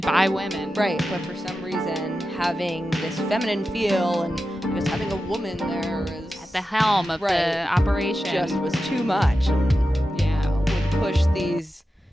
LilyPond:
<<
  \new Staff \with { instrumentName = "Ambient pad" } { \time 4/4 \key bes \major \tempo 4 = 62 r1 | r1 | <ees d'' bes''>1 | }
  \new Staff \with { instrumentName = "Synth keys" } { \time 4/4 \key bes \major <g bes c' d' a'>8. <g bes c' d' a'>4 <g bes c' d' a'>4. <g bes c' d' a'>8. | <g bes c' d' c''>8. <g bes c' d' a'>4 <g bes c' d' bes'>8 r4. r16 | <g c' d' ees' bes'>8. <g c' d' ees' bes'>4 <g c' d' ees' bes'>4. <g c' d' ees' bes'>8. | }
  \new Staff \with { instrumentName = "Analog synth bass" } { \clef bass \time 4/4 \key bes \major r1 | r1 | c,8 r4 c,4 g,,4 ees,8 | }
  \new DrumStaff \with { instrumentName = "Drums" } \drummode { \time 4/4 hh16 hh16 hh16 hh16 <hh sn>16 hh16 <hh sn>16 hh16 hh16 hh16 hh16 hh16 <hh sn>16 hh16 hh16 hh16 | hh16 hh16 hh16 hh16 <hh sn>16 hh16 hh16 hh16 hh16 hh16 hh16 hh16 <hh sn>16 hh16 hh16 hh16 | <hh bd>16 hh16 hh16 hh16 <hh sn>16 hh16 <hh bd sn>16 hh16 <hh bd>16 hh16 hh16 hh16 <hh sn>16 hh16 hh16 hh16 | }
>>